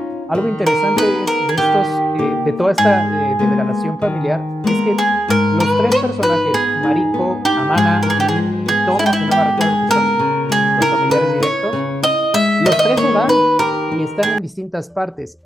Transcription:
Already playing: C#4 D#4 F4
0.35 D#3
0.66 A#4
0.96 B3 D#4 G#4 B4
1.27 A#4
1.49 G#4
1.58 D#3 G4
2.18 A#3 D#4 G4
2.78 G#2 G#4
3.39 G#3 A#3 B3
4.02 D#3
4.64 G#3 A#3 B3 A#4
4.98 G#4
5.28 G#2 A#4
5.59 D#3 B4
5.90 B3 C#5
6.22 D#4 B4
6.54 B3 G#4
6.83 D#4
7.14 B3
7.45 D#4 G4
7.75 G#2 G#4
8.03 E3 A#4
8.10 G#4
8.20 G4
8.29 G#4
8.36 G#3
8.66 B3 G#4
8.97 G#3 E4
9.06 G4
9.13 E4
9.28 B3 G4
9.57 G#3 G#4
9.89 B3 A#4
10.19 C#3
10.49 G#3 G#4
10.80 E4 A#4
11.10 C#3 B4
11.40 E4 C#5
11.73 C#3
12.03 E4 D#5
12.34 G#3 E5
12.65 D#3 D#5
12.72 E5
12.79 D#5
12.96 A#3 C#5
13.28 D#4 B4
13.59 G4 A#4
13.92 D#4
14.23 G#4 G5

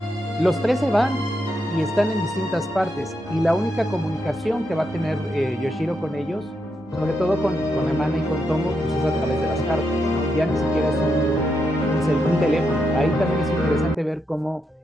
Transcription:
Already playing: G#2 C#4 F4 F5
0.27 A#3
0.57 C#4
0.86 F4
1.02 C6
1.16 A#3
1.47 G#2 A#5
1.75 F4
2.06 A#3
2.35 C#4
2.65 F4
2.80 G#5
2.96 A#3
3.25 G#2 C4 D#4 G#5
3.57 D#4
3.87 G3
4.18 C4 G5
4.49 D#4
4.79 G3
5.10 G#2
5.40 D#4
5.70 G3
6.02 C4
6.32 D#4
6.63 G3
6.91 D#2 D#3 C4 D#4 G4 C5 D#5
7.35 G3 A#3 D#4 A#4
7.79 D#2 D#3 C5
8.23 G3 A#3 D#4 F4 A#4 F5
8.68 D#2 D#3 A#3 D#4 G4 A#4 D#5 G5
9.13 G3 A#3 D#4 F4 C#5
9.58 D#2 D#3 F4 G4 C5 F5
10.03 G3 A#3 D#4 A#4
10.47 D#2 C3 D#3 D#4 G#4 C5 D#5
10.92 C3 G#3 D#4 G#4 C#5
11.36 D#2 D#3 C4 D#4 G#4 A#4 C5 D#5
11.81 G#3 C4 D#4 G#4 C5
12.25 D#2 D#3 F4 G#4 D#5
12.68 G#3 C4 D#4
13.13 D#2 D#3 G4 C5
13.57 G#3 C4 D#4 A#4

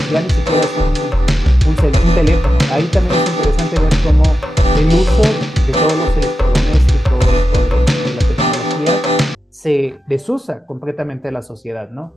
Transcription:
Already playing: E3 B3 D4 G4
0.14 snare, darbuka tek
0.29 kick, ride
0.46 E3 B3 D4 G4, ride, darbuka tek
0.62 ride, darbuka tek
0.80 D1, darbuka tek
0.95 ride
1.12 E1, darbuka tek
1.28 snare, ride, darbuka tek
1.46 B1, snare, darbuka tek
1.61 kick, ride
1.78 kick, darbuka tek
1.94 E1 E3 B3 D4 B4, kick, ride, darbuka tek
2.11 darbuka tek
2.27 kick, ride
2.44 B1, darbuka tek
2.60 snare, ride, darbuka tek
2.78 snare, darbuka tek
2.93 kick, ride
3.09 E3 B3 D4 G4, snare, darbuka tek
3.26 ride, darbuka tek
3.43 D1, ride, darbuka tek
3.59 ride
3.76 E1, ride, darbuka tek
3.91 snare, ride, darbuka tek
4.09 B1, darbuka tek
4.24 kick, ride
4.43 darbuka tek
4.57 E1 E3 B3 D4 G4, kick, ride, darbuka tek
4.75 snare, darbuka tek
4.90 open hi-hat
5.07 B1, darbuka tek
5.23 snare, ride, darbuka tek
5.41 snare, darbuka tek
5.56 kick, ride
5.73 E3 B3 D4 G4, ride, darbuka tek
5.89 ride, darbuka tek
6.07 D1, darbuka tek
6.22 ride
6.39 E1, darbuka tek
6.55 snare, ride, darbuka tek
6.73 B1, snare, darbuka tek
6.89 kick, ride
7.05 kick, darbuka tek
7.21 E1 E3 B3 D4 B4, kick, ride, darbuka tek
7.39 darbuka tek
7.55 kick, ride
7.71 B1, darbuka tek
7.87 snare, ride, darbuka tek
8.05 snare, darbuka tek
8.20 kick, ride
8.38 E3 B3 D4 G4, snare, darbuka tek
8.53 ride, darbuka tek
8.71 ride, darbuka tek
8.86 E3 B3 D4 G4, ride
9.04 E3 B3 D4 G4, ride, darbuka tek
9.19 snare, ride, darbuka tek

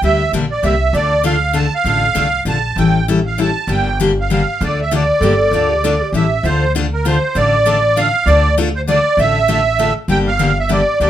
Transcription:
0.02 D2 D3 G3 A#3 D4 G4 E5
0.32 A#1 D3 G3 A#3 D4 G4
0.51 D5
0.63 C2 D3 G3 A#3 D4 G4 E5
0.93 D2 D3 A3 D4 F4 A4 D5
1.23 D3 A3 D4 F4 A4 F5
1.53 D3 A3 D4 F4 A4 A5
1.75 F5
1.84 A1 D3 A3 D4 F4 A4
2.15 C2 D3 A3 D4 F4 A4
2.45 A#1 D3 A3 D4 F4 A4 A5
2.76 A1 E3 G3 C#4 E4 A4 G5
3.08 E3 G3 C#4 E4 A4
3.26 F5
3.38 E3 G3 C#4 E4 A4 A5
3.67 G1 D3 G3 A#3 D4 G4 G5
4.00 D3 G3 A#3 D4 G4
4.20 F5
4.30 D3 G3 A#3 D4 G4 F5
4.61 D2 D3 A3 D4 F4 A4 D5
4.82 E5
4.91 D3 A3 D4 F4 A4 D5
5.21 G1 D3 G3 A#3 D4 G4 A4
5.38 A4
5.51 D2 D3 A3 D4 F4 A4
5.69 G4
5.83 D3 A3 D4 F4 A4
6.02 G4
6.12 A1 E3 G3 C#4 E4 A4 E5
6.43 D2 D3 A3 D4 F4 A4 C5
6.75 D3 A3 D4 F4 A4
6.93 A#4
7.05 D3 A3 D4 F4 A4 C5
7.35 A1 D3 A3 D4 F4 A4 D5
7.66 D3 A3 D4 F4 A4
7.96 D3 A3 D4 F4 A4 F5
8.26 D2 D3 A3 D4 F4 A4 D5
8.58 D3 A3 D4 F4 A4
8.76 C5
8.87 D3 A3 D4 F4 A4 D5
9.17 A1 D3 A3 D4 F4 A4 E5
9.48 D3 A3 D4 F4 A4
9.79 D3 A3 D4 F4 A4
10.08 G1 D3 G3 A#3 D4 G4 G5
10.27 F5
10.39 D3 G3 A#3 D4 G4
10.59 E5
10.69 D3 G3 A#3 D4 G4 D5
11.00 D2 D3 G3 A#3 D4 G4 D5

